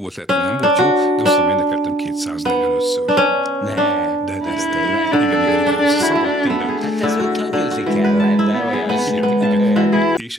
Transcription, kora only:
0, 0, Header, 1, 2, 480
1, 0, Start_track
1, 0, Tempo, 686499
1, 1661, Time_signature, 4, 2, 24, 8
1, 7111, End_track
2, 0, Start_track
2, 0, Title_t, "Kora"
2, 0, Program_c, 0, 46
2, 203, Note_on_c, 0, 61, 80
2, 441, Note_on_c, 0, 62, 76
2, 483, Note_off_c, 0, 61, 0
2, 549, Note_on_c, 0, 66, 81
2, 874, Note_off_c, 0, 62, 0
2, 877, Note_on_c, 0, 62, 77
2, 1572, Note_off_c, 0, 66, 0
2, 1715, Note_on_c, 0, 59, 60
2, 2052, Note_off_c, 0, 62, 0
2, 2156, Note_on_c, 0, 62, 58
2, 2218, Note_on_c, 0, 61, 84
2, 2260, Note_off_c, 0, 62, 0
2, 2639, Note_on_c, 0, 62, 62
2, 2681, Note_off_c, 0, 61, 0
2, 3018, Note_off_c, 0, 59, 0
2, 3588, Note_on_c, 0, 50, 76
2, 3721, Note_on_c, 0, 69, 56
2, 3813, Note_off_c, 0, 62, 0
2, 3824, Note_on_c, 0, 68, 61
2, 3960, Note_on_c, 0, 62, 70
2, 4197, Note_on_c, 0, 66, 63
2, 4302, Note_on_c, 0, 57, 76
2, 4344, Note_off_c, 0, 68, 0
2, 4541, Note_off_c, 0, 57, 0
2, 4543, Note_on_c, 0, 57, 65
2, 4643, Note_off_c, 0, 69, 0
2, 4674, Note_on_c, 0, 68, 53
2, 4908, Note_off_c, 0, 50, 0
2, 4916, Note_on_c, 0, 50, 72
2, 4917, Note_on_c, 0, 64, 61
2, 5029, Note_off_c, 0, 66, 0
2, 5032, Note_on_c, 0, 66, 64
2, 5135, Note_off_c, 0, 62, 0
2, 5257, Note_off_c, 0, 50, 0
2, 5265, Note_on_c, 0, 50, 70
2, 5389, Note_off_c, 0, 66, 0
2, 5392, Note_on_c, 0, 66, 57
2, 5498, Note_on_c, 0, 52, 70
2, 5537, Note_off_c, 0, 50, 0
2, 5624, Note_on_c, 0, 71, 64
2, 5628, Note_off_c, 0, 68, 0
2, 5731, Note_on_c, 0, 81, 58
2, 5862, Note_off_c, 0, 64, 0
2, 5865, Note_on_c, 0, 64, 76
2, 5940, Note_off_c, 0, 57, 0
2, 6105, Note_on_c, 0, 68, 58
2, 6147, Note_off_c, 0, 81, 0
2, 6218, Note_on_c, 0, 59, 73
2, 6414, Note_off_c, 0, 66, 0
2, 6451, Note_off_c, 0, 59, 0
2, 6453, Note_on_c, 0, 59, 69
2, 6483, Note_off_c, 0, 71, 0
2, 6590, Note_on_c, 0, 81, 60
2, 6631, Note_off_c, 0, 68, 0
2, 6816, Note_off_c, 0, 52, 0
2, 6824, Note_on_c, 0, 52, 76
2, 6825, Note_on_c, 0, 66, 58
2, 6938, Note_on_c, 0, 68, 59
2, 6961, Note_off_c, 0, 64, 0
2, 6980, Note_off_c, 0, 81, 0
2, 7111, Note_off_c, 0, 52, 0
2, 7111, Note_off_c, 0, 59, 0
2, 7111, Note_off_c, 0, 66, 0
2, 7111, Note_off_c, 0, 68, 0
2, 7111, End_track
0, 0, End_of_file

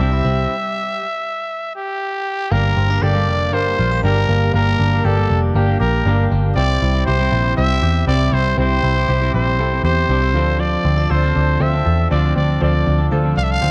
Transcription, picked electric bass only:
0, 0, Header, 1, 2, 480
1, 0, Start_track
1, 0, Tempo, 504626
1, 477, Time_signature, 4, 2, 24, 8
1, 13033, End_track
2, 0, Start_track
2, 0, Title_t, "Picked electric bass"
2, 0, Program_c, 0, 34
2, 0, Note_on_c, 0, 36, 116
2, 194, Note_off_c, 0, 36, 0
2, 235, Note_on_c, 0, 36, 99
2, 433, Note_off_c, 0, 36, 0
2, 2396, Note_on_c, 0, 31, 120
2, 2595, Note_off_c, 0, 31, 0
2, 2633, Note_on_c, 0, 31, 103
2, 2833, Note_off_c, 0, 31, 0
2, 2876, Note_on_c, 0, 31, 90
2, 3118, Note_off_c, 0, 31, 0
2, 3118, Note_on_c, 0, 29, 86
2, 3360, Note_off_c, 0, 29, 0
2, 3360, Note_on_c, 0, 31, 109
2, 3558, Note_off_c, 0, 31, 0
2, 3608, Note_on_c, 0, 34, 103
2, 3802, Note_off_c, 0, 34, 0
2, 3839, Note_on_c, 0, 31, 108
2, 4037, Note_off_c, 0, 31, 0
2, 4080, Note_on_c, 0, 31, 101
2, 4278, Note_off_c, 0, 31, 0
2, 4319, Note_on_c, 0, 31, 115
2, 4518, Note_off_c, 0, 31, 0
2, 4561, Note_on_c, 0, 31, 100
2, 4759, Note_off_c, 0, 31, 0
2, 4802, Note_on_c, 0, 31, 100
2, 4999, Note_off_c, 0, 31, 0
2, 5043, Note_on_c, 0, 29, 96
2, 5240, Note_off_c, 0, 29, 0
2, 5278, Note_on_c, 0, 31, 115
2, 5477, Note_off_c, 0, 31, 0
2, 5524, Note_on_c, 0, 34, 104
2, 5720, Note_off_c, 0, 34, 0
2, 5756, Note_on_c, 0, 31, 106
2, 5956, Note_off_c, 0, 31, 0
2, 6009, Note_on_c, 0, 31, 110
2, 6203, Note_off_c, 0, 31, 0
2, 6244, Note_on_c, 0, 36, 104
2, 6441, Note_off_c, 0, 36, 0
2, 6490, Note_on_c, 0, 36, 107
2, 6684, Note_off_c, 0, 36, 0
2, 6731, Note_on_c, 0, 36, 97
2, 6925, Note_off_c, 0, 36, 0
2, 6964, Note_on_c, 0, 34, 94
2, 7161, Note_off_c, 0, 34, 0
2, 7213, Note_on_c, 0, 36, 109
2, 7406, Note_off_c, 0, 36, 0
2, 7442, Note_on_c, 0, 40, 110
2, 7640, Note_off_c, 0, 40, 0
2, 7679, Note_on_c, 0, 36, 116
2, 7878, Note_off_c, 0, 36, 0
2, 7917, Note_on_c, 0, 36, 96
2, 8116, Note_off_c, 0, 36, 0
2, 8162, Note_on_c, 0, 36, 109
2, 8359, Note_off_c, 0, 36, 0
2, 8402, Note_on_c, 0, 36, 106
2, 8599, Note_off_c, 0, 36, 0
2, 8644, Note_on_c, 0, 36, 96
2, 8840, Note_off_c, 0, 36, 0
2, 8886, Note_on_c, 0, 34, 97
2, 9116, Note_off_c, 0, 34, 0
2, 9116, Note_on_c, 0, 36, 103
2, 9316, Note_off_c, 0, 36, 0
2, 9355, Note_on_c, 0, 40, 90
2, 9555, Note_off_c, 0, 40, 0
2, 9596, Note_on_c, 0, 36, 94
2, 9840, Note_off_c, 0, 36, 0
2, 9840, Note_on_c, 0, 38, 94
2, 10234, Note_off_c, 0, 38, 0
2, 10319, Note_on_c, 0, 38, 104
2, 10517, Note_off_c, 0, 38, 0
2, 10566, Note_on_c, 0, 38, 99
2, 10761, Note_off_c, 0, 38, 0
2, 10807, Note_on_c, 0, 38, 91
2, 11001, Note_off_c, 0, 38, 0
2, 11036, Note_on_c, 0, 38, 98
2, 11234, Note_off_c, 0, 38, 0
2, 11282, Note_on_c, 0, 40, 101
2, 11478, Note_off_c, 0, 40, 0
2, 11525, Note_on_c, 0, 38, 95
2, 11719, Note_off_c, 0, 38, 0
2, 11763, Note_on_c, 0, 38, 94
2, 11958, Note_off_c, 0, 38, 0
2, 12005, Note_on_c, 0, 38, 118
2, 12199, Note_off_c, 0, 38, 0
2, 12245, Note_on_c, 0, 38, 103
2, 12439, Note_off_c, 0, 38, 0
2, 12481, Note_on_c, 0, 38, 103
2, 12676, Note_off_c, 0, 38, 0
2, 12721, Note_on_c, 0, 36, 93
2, 12916, Note_off_c, 0, 36, 0
2, 12964, Note_on_c, 0, 38, 98
2, 13033, Note_off_c, 0, 38, 0
2, 13033, End_track
0, 0, End_of_file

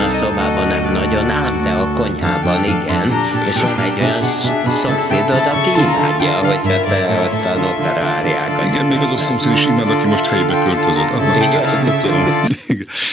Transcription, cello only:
0, 0, Header, 1, 2, 480
1, 0, Start_track
1, 0, Key_signature, -1, "minor"
1, 0, Tempo, 458716
1, 400, Time_signature, 4, 2, 24, 8
1, 2802, Tempo, 442152
1, 7122, Tempo, 457666
1, 10002, Tempo, 445434
1, 13312, End_track
2, 0, Start_track
2, 0, Title_t, "Cello"
2, 0, Program_c, 0, 42
2, 0, Note_on_c, 0, 36, 44
2, 394, Note_off_c, 0, 36, 0
2, 401, Note_on_c, 0, 38, 37
2, 2080, Note_off_c, 0, 38, 0
2, 2319, Note_on_c, 0, 41, 42
2, 2403, Note_off_c, 0, 41, 0
2, 2556, Note_on_c, 0, 41, 37
2, 2640, Note_off_c, 0, 41, 0
2, 2793, Note_on_c, 0, 41, 39
2, 2879, Note_off_c, 0, 41, 0
2, 3043, Note_on_c, 0, 41, 42
2, 3130, Note_off_c, 0, 41, 0
2, 3278, Note_on_c, 0, 46, 42
2, 3365, Note_off_c, 0, 46, 0
2, 3521, Note_on_c, 0, 46, 38
2, 3607, Note_off_c, 0, 46, 0
2, 3757, Note_on_c, 0, 46, 39
2, 3844, Note_off_c, 0, 46, 0
2, 3997, Note_on_c, 0, 46, 36
2, 4084, Note_off_c, 0, 46, 0
2, 4246, Note_on_c, 0, 47, 54
2, 4333, Note_off_c, 0, 47, 0
2, 4477, Note_on_c, 0, 47, 46
2, 4564, Note_off_c, 0, 47, 0
2, 4714, Note_on_c, 0, 47, 45
2, 4801, Note_off_c, 0, 47, 0
2, 4954, Note_on_c, 0, 47, 50
2, 5041, Note_off_c, 0, 47, 0
2, 5195, Note_on_c, 0, 49, 49
2, 5282, Note_off_c, 0, 49, 0
2, 5439, Note_on_c, 0, 49, 40
2, 5526, Note_off_c, 0, 49, 0
2, 5680, Note_on_c, 0, 49, 44
2, 5766, Note_off_c, 0, 49, 0
2, 5918, Note_on_c, 0, 49, 43
2, 6005, Note_off_c, 0, 49, 0
2, 6150, Note_on_c, 0, 50, 51
2, 6237, Note_off_c, 0, 50, 0
2, 6384, Note_on_c, 0, 50, 41
2, 6471, Note_off_c, 0, 50, 0
2, 6632, Note_on_c, 0, 50, 43
2, 6719, Note_off_c, 0, 50, 0
2, 6870, Note_on_c, 0, 50, 44
2, 6957, Note_off_c, 0, 50, 0
2, 7111, Note_on_c, 0, 43, 49
2, 7195, Note_off_c, 0, 43, 0
2, 7349, Note_on_c, 0, 43, 38
2, 7433, Note_off_c, 0, 43, 0
2, 7577, Note_on_c, 0, 45, 36
2, 7661, Note_off_c, 0, 45, 0
2, 7822, Note_on_c, 0, 45, 30
2, 7906, Note_off_c, 0, 45, 0
2, 8064, Note_on_c, 0, 50, 34
2, 8148, Note_off_c, 0, 50, 0
2, 8302, Note_on_c, 0, 50, 33
2, 8386, Note_off_c, 0, 50, 0
2, 8545, Note_on_c, 0, 50, 28
2, 8629, Note_off_c, 0, 50, 0
2, 8780, Note_on_c, 0, 50, 35
2, 8864, Note_off_c, 0, 50, 0
2, 9030, Note_on_c, 0, 50, 35
2, 9114, Note_off_c, 0, 50, 0
2, 9277, Note_on_c, 0, 50, 31
2, 9361, Note_off_c, 0, 50, 0
2, 9518, Note_on_c, 0, 50, 31
2, 9602, Note_off_c, 0, 50, 0
2, 9765, Note_on_c, 0, 50, 26
2, 9849, Note_off_c, 0, 50, 0
2, 9997, Note_on_c, 0, 50, 45
2, 10425, Note_off_c, 0, 50, 0
2, 10479, Note_on_c, 0, 50, 40
2, 10908, Note_off_c, 0, 50, 0
2, 10964, Note_on_c, 0, 50, 41
2, 11391, Note_off_c, 0, 50, 0
2, 11449, Note_on_c, 0, 50, 38
2, 11870, Note_off_c, 0, 50, 0
2, 11920, Note_on_c, 0, 49, 45
2, 12345, Note_off_c, 0, 49, 0
2, 12404, Note_on_c, 0, 49, 46
2, 12828, Note_off_c, 0, 49, 0
2, 12875, Note_on_c, 0, 50, 47
2, 13300, Note_off_c, 0, 50, 0
2, 13312, End_track
0, 0, End_of_file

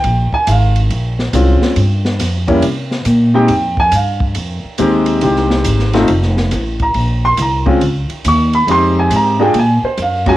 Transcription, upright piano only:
0, 0, Header, 1, 2, 480
1, 0, Start_track
1, 0, Key_signature, -4, "minor"
1, 0, Tempo, 432277
1, 48, Time_signature, 4, 2, 24, 8
1, 7718, Key_signature, -5, "minor"
1, 11507, End_track
2, 0, Start_track
2, 0, Title_t, "Upright piano"
2, 0, Program_c, 0, 0
2, 0, Note_on_c, 0, 79, 90
2, 341, Note_off_c, 0, 79, 0
2, 375, Note_on_c, 0, 80, 107
2, 517, Note_on_c, 0, 76, 55
2, 527, Note_off_c, 0, 80, 0
2, 549, Note_off_c, 0, 76, 0
2, 569, Note_on_c, 0, 77, 78
2, 855, Note_off_c, 0, 77, 0
2, 1484, Note_on_c, 0, 56, 70
2, 1493, Note_on_c, 0, 60, 65
2, 1495, Note_on_c, 0, 61, 65
2, 1497, Note_on_c, 0, 65, 87
2, 1963, Note_off_c, 0, 56, 0
2, 1968, Note_off_c, 0, 60, 0
2, 1969, Note_off_c, 0, 61, 0
2, 1970, Note_off_c, 0, 65, 0
2, 2747, Note_on_c, 0, 55, 79
2, 2751, Note_on_c, 0, 58, 74
2, 2753, Note_on_c, 0, 61, 78
2, 2756, Note_on_c, 0, 64, 86
2, 2899, Note_off_c, 0, 55, 0
2, 2901, Note_off_c, 0, 58, 0
2, 2902, Note_off_c, 0, 61, 0
2, 2904, Note_off_c, 0, 64, 0
2, 3712, Note_on_c, 0, 56, 75
2, 3718, Note_on_c, 0, 60, 74
2, 3718, Note_on_c, 0, 63, 75
2, 3720, Note_on_c, 0, 67, 86
2, 3726, Note_on_c, 0, 79, 96
2, 3861, Note_off_c, 0, 56, 0
2, 3864, Note_off_c, 0, 60, 0
2, 3864, Note_off_c, 0, 63, 0
2, 3865, Note_off_c, 0, 67, 0
2, 4168, Note_off_c, 0, 79, 0
2, 4217, Note_on_c, 0, 80, 115
2, 4365, Note_off_c, 0, 80, 0
2, 4389, Note_on_c, 0, 77, 67
2, 4682, Note_off_c, 0, 77, 0
2, 5313, Note_on_c, 0, 56, 84
2, 5318, Note_on_c, 0, 63, 74
2, 5320, Note_on_c, 0, 60, 72
2, 5320, Note_on_c, 0, 67, 81
2, 5784, Note_off_c, 0, 56, 0
2, 5787, Note_off_c, 0, 60, 0
2, 5789, Note_off_c, 0, 63, 0
2, 5794, Note_off_c, 0, 67, 0
2, 5800, Note_on_c, 0, 56, 61
2, 5804, Note_on_c, 0, 60, 59
2, 5806, Note_on_c, 0, 63, 57
2, 5810, Note_on_c, 0, 67, 73
2, 6533, Note_off_c, 0, 56, 0
2, 6534, Note_off_c, 0, 60, 0
2, 6535, Note_off_c, 0, 63, 0
2, 6538, Note_off_c, 0, 67, 0
2, 6592, Note_on_c, 0, 57, 92
2, 6598, Note_on_c, 0, 60, 87
2, 6598, Note_on_c, 0, 65, 91
2, 6599, Note_on_c, 0, 63, 80
2, 6740, Note_off_c, 0, 57, 0
2, 6743, Note_off_c, 0, 60, 0
2, 6743, Note_off_c, 0, 63, 0
2, 6743, Note_off_c, 0, 65, 0
2, 7576, Note_on_c, 0, 82, 100
2, 8013, Note_off_c, 0, 82, 0
2, 8049, Note_on_c, 0, 84, 107
2, 8200, Note_off_c, 0, 84, 0
2, 8236, Note_on_c, 0, 82, 83
2, 8415, Note_off_c, 0, 82, 0
2, 8504, Note_on_c, 0, 56, 83
2, 8513, Note_on_c, 0, 61, 72
2, 8514, Note_on_c, 0, 60, 72
2, 8519, Note_on_c, 0, 65, 88
2, 8657, Note_off_c, 0, 56, 0
2, 8661, Note_off_c, 0, 61, 0
2, 8662, Note_off_c, 0, 60, 0
2, 8664, Note_off_c, 0, 65, 0
2, 9194, Note_on_c, 0, 85, 95
2, 9485, Note_off_c, 0, 85, 0
2, 9491, Note_on_c, 0, 83, 100
2, 9643, Note_off_c, 0, 83, 0
2, 9645, Note_on_c, 0, 56, 61
2, 9648, Note_on_c, 0, 63, 65
2, 9649, Note_on_c, 0, 60, 63
2, 9652, Note_on_c, 0, 67, 73
2, 9675, Note_on_c, 0, 84, 117
2, 9967, Note_off_c, 0, 84, 0
2, 9986, Note_on_c, 0, 80, 94
2, 10131, Note_off_c, 0, 80, 0
2, 10169, Note_on_c, 0, 82, 100
2, 10378, Note_off_c, 0, 56, 0
2, 10380, Note_off_c, 0, 60, 0
2, 10380, Note_off_c, 0, 63, 0
2, 10382, Note_off_c, 0, 67, 0
2, 10431, Note_on_c, 0, 56, 85
2, 10434, Note_on_c, 0, 65, 79
2, 10436, Note_on_c, 0, 62, 79
2, 10441, Note_on_c, 0, 68, 86
2, 10454, Note_off_c, 0, 82, 0
2, 10462, Note_on_c, 0, 79, 94
2, 10582, Note_off_c, 0, 56, 0
2, 10584, Note_off_c, 0, 65, 0
2, 10585, Note_off_c, 0, 62, 0
2, 10587, Note_off_c, 0, 68, 0
2, 10609, Note_off_c, 0, 79, 0
2, 10650, Note_on_c, 0, 80, 89
2, 10934, Note_on_c, 0, 72, 69
2, 10935, Note_off_c, 0, 80, 0
2, 11086, Note_off_c, 0, 72, 0
2, 11129, Note_on_c, 0, 77, 83
2, 11398, Note_on_c, 0, 56, 78
2, 11400, Note_on_c, 0, 61, 77
2, 11406, Note_on_c, 0, 66, 86
2, 11407, Note_on_c, 0, 65, 75
2, 11416, Note_off_c, 0, 77, 0
2, 11424, Note_on_c, 0, 80, 114
2, 11507, Note_off_c, 0, 56, 0
2, 11507, Note_off_c, 0, 61, 0
2, 11507, Note_off_c, 0, 65, 0
2, 11507, Note_off_c, 0, 66, 0
2, 11507, Note_off_c, 0, 80, 0
2, 11507, End_track
0, 0, End_of_file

